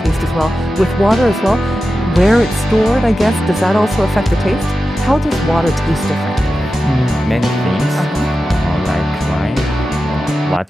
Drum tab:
CC |------|x-----|------|------|
HH |xxxxxx|-xxxxx|xxxxxx|xxxxxx|
SD |---o--|---o--|---o--|---o--|
BD |o-----|o-----|o-----|o-----|

CC |------|
HH |xxxxxx|
SD |---o--|
BD |o-----|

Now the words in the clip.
taste as well. With water as well where it's stored i guess does that also affect the taste? How does water taste different? Mm, many things. Uh-huh. uh, like wine, uh, what